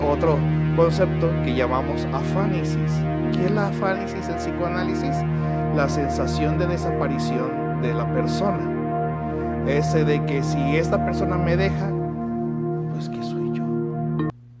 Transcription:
0, 0, Header, 1, 4, 480
1, 0, Start_track
1, 0, Tempo, 500000
1, 13729, End_track
2, 0, Start_track
2, 0, Title_t, "Synth bell"
2, 0, Program_c, 0, 98
2, 11502, Control_c, 0, 64, 127
2, 13625, Note_on_c, 0, 63, 47
2, 13729, Note_off_c, 0, 63, 0
2, 13729, End_track
3, 0, Start_track
3, 0, Title_t, "Analog synth pad"
3, 0, Program_c, 1, 89
3, 0, Note_on_c, 1, 51, 59
3, 0, Note_on_c, 1, 58, 74
3, 0, Note_on_c, 1, 65, 74
3, 13729, Note_off_c, 1, 51, 0
3, 13729, Note_off_c, 1, 58, 0
3, 13729, Note_off_c, 1, 65, 0
3, 13729, End_track
4, 0, Start_track
4, 0, Title_t, "Synth drone"
4, 0, Program_c, 2, 95
4, 0, Note_on_c, 2, 39, 76
4, 0, Note_on_c, 2, 51, 75
4, 11315, Note_off_c, 2, 51, 0
4, 11323, Note_off_c, 2, 39, 0
4, 11326, Note_on_c, 2, 51, 78
4, 11334, Note_on_c, 2, 39, 75
4, 13729, Note_off_c, 2, 39, 0
4, 13729, Note_off_c, 2, 51, 0
4, 13729, End_track
0, 0, End_of_file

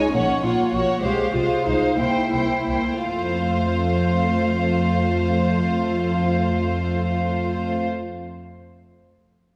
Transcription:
0, 0, Header, 1, 6, 480
1, 0, Start_track
1, 0, Tempo, 594059
1, 835, Time_signature, 6, 3, 24, 8
1, 836, Tempo, 647249
1, 1796, Tempo, 692042
1, 6810, End_track
2, 0, Start_track
2, 0, Title_t, "Violin section"
2, 0, Program_c, 0, 48
2, 0, Note_on_c, 0, 80, 50
2, 114, Note_off_c, 0, 80, 0
2, 124, Note_on_c, 0, 78, 49
2, 348, Note_off_c, 0, 78, 0
2, 358, Note_on_c, 0, 78, 41
2, 588, Note_off_c, 0, 78, 0
2, 597, Note_on_c, 0, 78, 43
2, 833, Note_off_c, 0, 78, 0
2, 845, Note_on_c, 0, 77, 44
2, 1061, Note_off_c, 0, 77, 0
2, 1070, Note_on_c, 0, 77, 42
2, 1293, Note_off_c, 0, 77, 0
2, 1301, Note_on_c, 0, 77, 40
2, 1540, Note_off_c, 0, 77, 0
2, 1549, Note_on_c, 0, 79, 42
2, 1793, Note_off_c, 0, 79, 0
2, 1804, Note_on_c, 0, 79, 33
2, 2029, Note_off_c, 0, 79, 0
2, 2038, Note_on_c, 0, 79, 31
2, 2278, Note_off_c, 0, 79, 0
2, 2279, Note_on_c, 0, 77, 42
2, 5596, Note_off_c, 0, 77, 0
2, 6810, End_track
3, 0, Start_track
3, 0, Title_t, "Violin section"
3, 0, Program_c, 1, 48
3, 0, Note_on_c, 1, 73, 44
3, 105, Note_off_c, 1, 73, 0
3, 115, Note_on_c, 1, 73, 49
3, 337, Note_off_c, 1, 73, 0
3, 347, Note_on_c, 1, 73, 43
3, 573, Note_off_c, 1, 73, 0
3, 583, Note_on_c, 1, 73, 51
3, 826, Note_off_c, 1, 73, 0
3, 827, Note_on_c, 1, 72, 43
3, 1055, Note_off_c, 1, 72, 0
3, 1068, Note_on_c, 1, 72, 45
3, 1293, Note_off_c, 1, 72, 0
3, 1302, Note_on_c, 1, 72, 44
3, 1532, Note_off_c, 1, 72, 0
3, 1540, Note_on_c, 1, 72, 39
3, 1785, Note_off_c, 1, 72, 0
3, 1794, Note_on_c, 1, 72, 35
3, 2030, Note_off_c, 1, 72, 0
3, 2038, Note_on_c, 1, 72, 36
3, 2278, Note_off_c, 1, 72, 0
3, 2286, Note_on_c, 1, 72, 41
3, 5604, Note_off_c, 1, 72, 0
3, 6810, End_track
4, 0, Start_track
4, 0, Title_t, "Cello section"
4, 0, Program_c, 2, 48
4, 0, Note_on_c, 2, 63, 79
4, 110, Note_off_c, 2, 63, 0
4, 118, Note_on_c, 2, 61, 64
4, 348, Note_off_c, 2, 61, 0
4, 350, Note_on_c, 2, 65, 59
4, 589, Note_on_c, 2, 66, 60
4, 591, Note_off_c, 2, 65, 0
4, 832, Note_on_c, 2, 67, 61
4, 834, Note_off_c, 2, 66, 0
4, 1058, Note_off_c, 2, 67, 0
4, 1061, Note_on_c, 2, 65, 55
4, 1297, Note_on_c, 2, 63, 65
4, 1298, Note_off_c, 2, 65, 0
4, 1542, Note_off_c, 2, 63, 0
4, 1542, Note_on_c, 2, 64, 59
4, 2282, Note_off_c, 2, 64, 0
4, 2283, Note_on_c, 2, 65, 52
4, 5600, Note_off_c, 2, 65, 0
4, 6810, End_track
5, 0, Start_track
5, 0, Title_t, "Viola section"
5, 0, Program_c, 3, 48
5, 0, Note_on_c, 3, 56, 42
5, 107, Note_off_c, 3, 56, 0
5, 113, Note_on_c, 3, 58, 48
5, 342, Note_off_c, 3, 58, 0
5, 352, Note_on_c, 3, 58, 44
5, 584, Note_off_c, 3, 58, 0
5, 594, Note_on_c, 3, 58, 44
5, 832, Note_off_c, 3, 58, 0
5, 832, Note_on_c, 3, 56, 49
5, 1052, Note_off_c, 3, 56, 0
5, 1061, Note_on_c, 3, 56, 45
5, 1287, Note_off_c, 3, 56, 0
5, 1296, Note_on_c, 3, 56, 38
5, 1537, Note_off_c, 3, 56, 0
5, 1537, Note_on_c, 3, 58, 37
5, 1777, Note_off_c, 3, 58, 0
5, 1786, Note_on_c, 3, 58, 37
5, 2020, Note_off_c, 3, 58, 0
5, 2028, Note_on_c, 3, 58, 36
5, 2273, Note_off_c, 3, 58, 0
5, 2277, Note_on_c, 3, 57, 41
5, 5594, Note_off_c, 3, 57, 0
5, 6810, End_track
6, 0, Start_track
6, 0, Title_t, "Double bass section"
6, 0, Program_c, 4, 48
6, 118, Note_on_c, 4, 34, 54
6, 183, Note_off_c, 4, 34, 0
6, 355, Note_on_c, 4, 34, 45
6, 420, Note_off_c, 4, 34, 0
6, 593, Note_on_c, 4, 34, 48
6, 658, Note_off_c, 4, 34, 0
6, 836, Note_on_c, 4, 36, 53
6, 895, Note_off_c, 4, 36, 0
6, 1066, Note_on_c, 4, 36, 40
6, 1125, Note_off_c, 4, 36, 0
6, 1303, Note_on_c, 4, 36, 43
6, 1362, Note_off_c, 4, 36, 0
6, 1544, Note_on_c, 4, 36, 44
6, 1603, Note_off_c, 4, 36, 0
6, 1797, Note_on_c, 4, 36, 44
6, 1852, Note_off_c, 4, 36, 0
6, 2041, Note_on_c, 4, 36, 38
6, 2097, Note_off_c, 4, 36, 0
6, 2284, Note_on_c, 4, 41, 48
6, 5602, Note_off_c, 4, 41, 0
6, 6810, End_track
0, 0, End_of_file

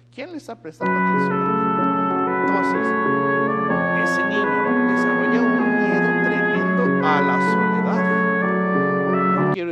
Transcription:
0, 0, Header, 1, 4, 480
1, 0, Start_track
1, 0, Key_signature, 3, "minor"
1, 0, Tempo, 963082
1, 408, Time_signature, 3, 2, 24, 8
1, 2327, Tempo, 938967
1, 4818, End_track
2, 0, Start_track
2, 0, Title_t, "Oboe"
2, 0, Program_c, 0, 68
2, 406, Note_on_c, 0, 71, 47
2, 650, Note_on_c, 0, 69, 37
2, 658, Note_off_c, 0, 71, 0
2, 1130, Note_on_c, 0, 71, 46
2, 1138, Note_off_c, 0, 69, 0
2, 1369, Note_on_c, 0, 73, 41
2, 1377, Note_off_c, 0, 71, 0
2, 1731, Note_on_c, 0, 74, 38
2, 1738, Note_off_c, 0, 73, 0
2, 1834, Note_off_c, 0, 74, 0
2, 1837, Note_on_c, 0, 73, 44
2, 2214, Note_on_c, 0, 71, 41
2, 2221, Note_off_c, 0, 73, 0
2, 2319, Note_on_c, 0, 73, 43
2, 2326, Note_off_c, 0, 71, 0
2, 2799, Note_on_c, 0, 68, 47
2, 2807, Note_off_c, 0, 73, 0
2, 3290, Note_on_c, 0, 73, 41
2, 3298, Note_off_c, 0, 68, 0
2, 3523, Note_on_c, 0, 71, 52
2, 3531, Note_off_c, 0, 73, 0
2, 3920, Note_off_c, 0, 71, 0
2, 4007, Note_on_c, 0, 73, 50
2, 4244, Note_on_c, 0, 74, 43
2, 4252, Note_off_c, 0, 73, 0
2, 4612, Note_on_c, 0, 76, 44
2, 4620, Note_off_c, 0, 74, 0
2, 4725, Note_off_c, 0, 76, 0
2, 4728, Note_on_c, 0, 74, 48
2, 4818, Note_off_c, 0, 74, 0
2, 4818, End_track
3, 0, Start_track
3, 0, Title_t, "Grand piano"
3, 0, Program_c, 1, 0
3, 408, Note_on_c, 1, 42, 37
3, 514, Control_c, 1, 64, 127
3, 566, Note_on_c, 1, 49, 29
3, 731, Note_on_c, 1, 57, 28
3, 824, Note_off_c, 1, 49, 0
3, 889, Note_on_c, 1, 61, 27
3, 986, Note_off_c, 1, 57, 0
3, 1048, Note_on_c, 1, 66, 29
3, 1144, Note_off_c, 1, 61, 0
3, 1213, Note_on_c, 1, 61, 25
3, 1302, Note_off_c, 1, 66, 0
3, 1369, Note_on_c, 1, 57, 30
3, 1463, Note_off_c, 1, 61, 0
3, 1523, Note_on_c, 1, 49, 27
3, 1621, Note_off_c, 1, 57, 0
3, 1687, Note_on_c, 1, 57, 25
3, 1780, Note_off_c, 1, 49, 0
3, 1825, Note_off_c, 1, 42, 0
3, 1844, Note_on_c, 1, 41, 40
3, 1847, Note_off_c, 1, 57, 0
3, 1854, Control_c, 1, 64, 0
3, 1949, Control_c, 1, 64, 127
3, 2007, Note_on_c, 1, 53, 29
3, 2173, Note_on_c, 1, 56, 28
3, 2263, Note_off_c, 1, 53, 0
3, 2326, Note_on_c, 1, 59, 32
3, 2425, Note_off_c, 1, 56, 0
3, 2484, Note_on_c, 1, 68, 27
3, 2581, Note_off_c, 1, 59, 0
3, 2641, Note_on_c, 1, 59, 28
3, 2739, Note_off_c, 1, 68, 0
3, 2802, Note_on_c, 1, 56, 33
3, 2899, Note_off_c, 1, 59, 0
3, 2962, Note_on_c, 1, 53, 26
3, 3061, Note_off_c, 1, 56, 0
3, 3122, Note_on_c, 1, 56, 28
3, 3221, Note_off_c, 1, 53, 0
3, 3266, Note_off_c, 1, 41, 0
3, 3281, Note_on_c, 1, 42, 38
3, 3284, Note_off_c, 1, 56, 0
3, 3295, Control_c, 1, 64, 0
3, 3393, Control_c, 1, 64, 127
3, 3443, Note_on_c, 1, 49, 32
3, 3600, Note_on_c, 1, 54, 32
3, 3698, Note_off_c, 1, 49, 0
3, 3757, Note_on_c, 1, 57, 33
3, 3858, Note_off_c, 1, 54, 0
3, 3919, Note_on_c, 1, 69, 30
3, 4018, Note_off_c, 1, 57, 0
3, 4083, Note_on_c, 1, 57, 24
3, 4180, Note_off_c, 1, 69, 0
3, 4250, Note_on_c, 1, 54, 29
3, 4343, Note_off_c, 1, 57, 0
3, 4412, Note_on_c, 1, 49, 28
3, 4506, Note_off_c, 1, 54, 0
3, 4572, Note_on_c, 1, 54, 32
3, 4665, Note_off_c, 1, 49, 0
3, 4704, Note_off_c, 1, 42, 0
3, 4729, Note_off_c, 1, 54, 0
3, 4731, Note_on_c, 1, 38, 45
3, 4736, Control_c, 1, 64, 0
3, 4809, Control_c, 1, 64, 127
3, 4818, Note_off_c, 1, 38, 0
3, 4818, End_track
4, 0, Start_track
4, 0, Title_t, "Cello section"
4, 0, Program_c, 2, 48
4, 404, Note_on_c, 2, 42, 36
4, 1823, Note_off_c, 2, 42, 0
4, 1842, Note_on_c, 2, 41, 34
4, 3265, Note_off_c, 2, 41, 0
4, 3288, Note_on_c, 2, 42, 36
4, 4707, Note_off_c, 2, 42, 0
4, 4725, Note_on_c, 2, 50, 39
4, 4818, Note_off_c, 2, 50, 0
4, 4818, End_track
0, 0, End_of_file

